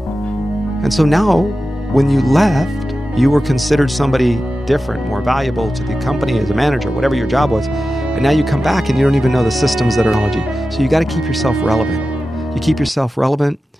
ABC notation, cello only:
X:1
M:3/4
L:1/8
Q:1/4=98
K:G#m
V:1 name="Cello"
G,4 B,2 | C4 D2 | B,4 C2 | D4 D2 |
E4 G2 | F4 E z | D4 A,2 |]